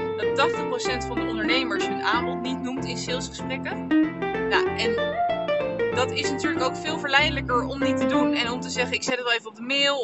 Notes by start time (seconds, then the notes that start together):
Already playing: G1 A4
0.23 A1 C3 F3 A#3 D4 A#4
0.43 A#4
0.54 A#1 C3 F3 A#3 D4 A4 A#4
0.85 C2 C3 G3 C4 E4 G4
1.17 C3 G3 C4 E4 G4
1.44 D#4
1.48 G1 C3 G3 C4 E4 G4
1.76 F#4
1.81 C3 G3 C4 E4 G4
2.13 F2 F3 A3 C4 E4 F4 A4
2.44 F3 A3 C4 E4 A4
2.76 C2 F3 A3 C4 E4 A4
3.07 F3 A3 C4 E4 A4
3.39 F1 F3 A3 C4 E4 A4
3.70 F3 A3 C4 E4 A4
3.91 D#4
4.02 C2 F3 A3 C4 E4 A4
4.22 G4
4.33 F3 A3 C4 E4 A4
4.54 F#4
4.65 F1 F3 A3 D4 G4 A4
4.85 A#4
4.96 F3 A3 D4 A4 D5
5.16 F5
5.29 A#1 F3 A3 D4 A4 E5
5.48 D5
5.59 A1 F3 A3 D4 A4 C5
5.79 A#4
5.92 G1 D3 F3 A#3 D4 G4 A4
6.23 D3 F3 A#3 D4 G4
6.44 E4
6.55 A1 D3 F3 A#3 D4 F4 G4
6.86 A#1 D3 F3 A#3 D4 G4
7.18 C2 C3 E3 C4 D4
7.49 C3 E3 C4 D4
7.80 G1 C3 E3 C4 D4 C5
8.01 C4 C5
8.12 C3 E3 C4 D4 D5
8.44 F2 F3 A3 C4 E4 A4
8.75 F3 A3 C4 E4 A4
9.06 C2 F3 A3 C4